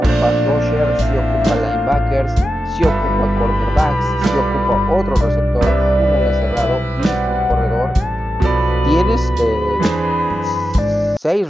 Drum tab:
CC |x-----|------|------|------|
HH |--xx-x|x-xx-x|x-xx-x|x-xx-x|
SD |---o--|---o--|---o--|---o--|
BD |o----o|o-o--o|o----o|o----o|